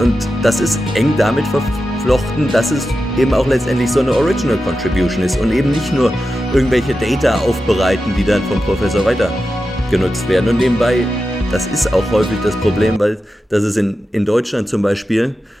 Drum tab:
RD |--x--x--|-x------|--------|-----x--|
TB |--x---x-|--x---x-|--x---x-|--x---x-|
SD |--o---o-|--o---o-|--o---o-|--o---o-|
BD |o---oo-o|o---oo--|o---oo--|o---oo--|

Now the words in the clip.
Und das ist eng damit verflochten, dass es eben auch letztendlich so eine Original Contribution ist und eben nicht nur irgendwelche Data aufbereiten, die dann vom Professor weiter genutzt werden. Und nebenbei, das ist auch häufig das Problem, weil dass es in, in Deutschland zum Beispiel